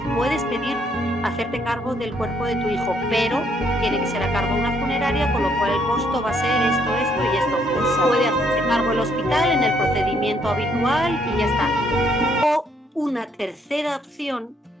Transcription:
<<
  \new Staff \with { instrumentName = "Flute" } { \time 7/8 \key ges \lydian \tempo 4 = 101 aes''8 f''8 ges''8 f''4. r8 | ges''4. bes''8 aes''8 ges''8. r16 | f''4 ges''8 aes''8 bes''8 des'''8. r16 | ges''4 aes''8 bes''8 c'''8 ees'''8. r16 |
ees''4 r8 ges''4. r8 | f''8 ges''8 aes''8 bes''4 ges''8. r16 | }
  \new Staff \with { instrumentName = "Viola" } { \time 7/8 \key ges \lydian des''2. r8 | bes'2.~ bes'8~ | bes'2.~ bes'8 | des''4 c''2~ c''8~ |
c''2. r8 | bes'2.~ bes'8 | }
  \new Staff \with { instrumentName = "Felt piano" } { \time 7/8 \key ges \lydian des'8 aes'4 bes4 bes'8 bes8 | r8 bes4 aes'8 des'8 bes'8 c'8 | r8 bes4 aes'8 des'8 bes'8 c'8 | r8 bes4 ges'8 des'8 bes'8 c'8 |
r8 bes4 ges'8 des'8 bes'8 c'8 | r8 bes4 aes'8 des'8 bes'8 c'8 | }
  \new Staff \with { instrumentName = "String section" } { \clef bass \time 7/8 \key ges \lydian <des bes aes'>2.~ <des bes aes'>8 | <f bes aes'>2.~ <f bes aes'>8~ | <f bes aes'>2.~ <f bes aes'>8 | <des ges ees'>2.~ <des ges ees'>8~ |
<des ges ees'>2.~ <des ges ees'>8 | <bes, f aes>2.~ <bes, f aes>8 | }
  \new Staff \with { instrumentName = "Upright bass" } { \clef bass \time 7/8 \key ges \lydian bes,,8 r4 f,4 bes,,4 | ges,,4. des,8 r8 ges,,8 r8 | ges,,4. des,8 r8 ges,,8 r8 | ges,,4. bes,,8 r8 ges,,8 r8 |
ges,,4. bes,,8 r8 ges,,8 r8 | ges,,4. des,8 r8 ges,,8 r8 | }
>>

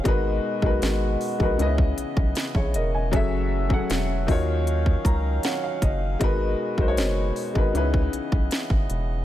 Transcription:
<<
  \new Staff \with { instrumentName = "Grand piano" } { \time 4/4 \key gis \minor \tempo 4 = 78 << { r2. r16 <gis' cis''>16 <ais' dis''>16 <dis'' gis''>16~ | <dis'' gis''>16 r2 r16 ais''8 fis''16 eis''16 dis''8 | r1 | } \\ { <gis dis' fis' ais' b'>8. <gis dis' fis' ais' b'>8. r16 <gis dis' fis' ais' b'>16 <cis cis' dis' e' b' dis''>4.~ <cis cis' dis' e' b' dis''>16 r16 | <fis cis' gis' a' e''>8. <fis cis' gis' a' fis''>8. <dis dis' eis' fis' cis''>4.~ <dis dis' eis' fis' cis''>16 r8. | <gis dis' fis' ais' b'>8. <gis dis' fis' ais' bis' cis''>8. r16 <gis dis' fis' ais' b'>16 <cis cis' dis' e' b'>4.~ <cis cis' dis' e' b'>16 r16 | } >> }
  \new Staff \with { instrumentName = "Harmonium" } { \clef bass \time 4/4 \key gis \minor << { <b, gis fis'>2 <cis e dis''>2 | <e fis fis'>4. <dis fis eis''>2~ <dis fis eis''>8 | <b, gis fis'>2 <cis e dis''>2 | } \\ { b1 | a4. cis'2~ cis'8 | b1 | } >> }
  \new Staff \with { instrumentName = "Analog synth bass" } { \clef bass \time 4/4 \key gis \minor gis,,8 r16 b,,16 gis,,8 r16 ais,,16 cis,8 b,,16 b,,16 r16 ais,,16 e,,8 | fis,,4 e,,8 dis,4 cis,8 r8 fis,,8 | gis,,8 r16 b,,16 fis,,8 r16 gis,,16 cis,8 b,,16 b,,16 r16 gis,,16 e,,8 | }
  \new DrumStaff \with { instrumentName = "Drums" } \drummode { \time 4/4 <hh bd>8. bd16 <hh sn>8 hho16 bd16 hh16 bd16 hh16 bd16 <hh sn>16 bd16 hh8 | <hh bd>8. bd16 <hh sn>8 <hho bd>8 hh16 bd16 <hh bd>8 <hh sn>8 <hh bd>8 | <hh bd>8. bd16 <hh sn>8 hho16 bd16 hh16 bd16 hh16 bd16 <hh sn>16 bd16 hh8 | }
>>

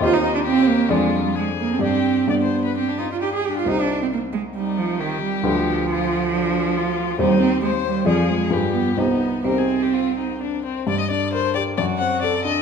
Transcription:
<<
  \new Staff \with { instrumentName = "Violin" } { \time 4/4 \key c \minor \tempo 4 = 134 ees'4 g'4 f'4 aes'4 | g'4 d''16 c''8 b'16 g'8 f'8 ees'8 d'8 | r2 ees'4 g'4~ | g'4 f'4 d'4 f'4 |
ees'4 c''4 aes'4 g'4 | ees'4 bes'16 aes'8 g'16 f'8 ees'8 d'8 c'8 | \key d \phrygian d''16 ees''16 d''8 c''8 d''8 d''8 fis''8 d''8 ees''8 | }
  \new Staff \with { instrumentName = "Grand piano" } { \time 4/4 \key c \minor <ees, c' g' ees''>2 <f, d' aes' d''>2 | <g, d' g' d''>4 <g, d' g' d''>2. | <c, ees' g' c''>1 | <d, d' g' b'>1 |
<ees, c' g' c''>2 <f, f' aes' d''>4 <g, f' aes' b'>4 | <c, ees' g' c''>4 <c, ees' g' c''>2. | \key d \phrygian g,8 d'8 bes'8 g'8 fis,8 c'8 a'8 d'8 | }
  \new Staff \with { instrumentName = "Cello" } { \time 4/4 \key c \minor f'16 ees'8 d'16 c'8 bes8 aes8 g8 aes8 bes16 c'16 | c'4 b4 c'16 d'16 ees'16 f'16 g'16 aes'16 g'16 f'16 | ees'16 d'8 c'16 bes8 aes8 g8 f8 ees8 g8 | f1 |
g8 c'8 aes8 g8 f8 aes8 g8 b8 | b4 c'2 r4 | \key d \phrygian r2 fis'4 a'4 | }
>>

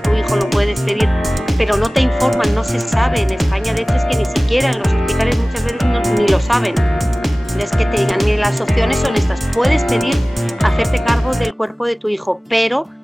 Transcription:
<<
  \new Staff \with { instrumentName = "Grand piano" } { \time 4/4 \key bes \major \tempo 4 = 125 <bes d' ees' f'>2 <a c' ees' g'>2 | <g c' d' f'>2 <ges bes ees' f'>2 | <bes d' ees' f'>2 <a c' ees' g'>2 | <g c' d' f'>2 <ges bes ees' f'>2 |
<bes d' ees' f'>2 <a c' ees' g'>2 | <g c' d' f'>2 <ges bes ees' f'>2 | }
  \new Staff \with { instrumentName = "Fingered electric bass" } { \clef bass \time 4/4 \key bes \major c,8 c8 c,8 c8 f,8 f,,8 f,8 f,,8 | bes,,8 bes,8 bes,,8 bes,8 ees,8 bes,,8 ees,8 bes,,8 | c,8 c8 c,8 c8 f,8 f,,8 f,8 f,,8 | bes,,8 bes,8 bes,,8 bes,8 ees,8 bes,,8 ees,8 bes,,8 |
c,8 c8 c,8 c8 f,8 f,,8 f,8 f,,8 | bes,,8 bes,8 bes,,8 bes,8 ees,8 bes,,8 ees,8 bes,,8 | }
  \new DrumStaff \with { instrumentName = "Drums" } \drummode { \time 4/4 <hh bd>8 hho16 hh16 <hh bd sn>8 hho16 hh16 <hh bd>8 hho16 hh16 <hh bd sn>8 hho16 hh16 | <hh bd>8 hho16 hh16 <hh bd sn>8 hho16 hh16 <hh bd>8 <hho bd>16 hh16 <hh bd sn>8 hho16 hh16 | <hh bd>8 <hho bd>16 hh16 <hh bd sn>8 hho16 hh16 <hh bd>8 hho16 hh16 <hh bd sn>8 hho16 hh16 | <hh bd>8 hho16 hh16 <hh bd sn>8 hho16 hh16 <hh bd>8 <hho bd>16 hh16 <hh bd sn>8 hho16 hh16 |
<hh bd>8 hho16 hh16 <hh bd sn>8 hho16 hh16 <hh bd>8 hho16 hh16 <hh bd sn>8 hho16 hh16 | <hh bd>8 hho16 hh16 <hh bd sn>8 hho16 hh16 <hh bd>8 <hho bd>16 hh16 <hh bd sn>8 hho16 hh16 | }
>>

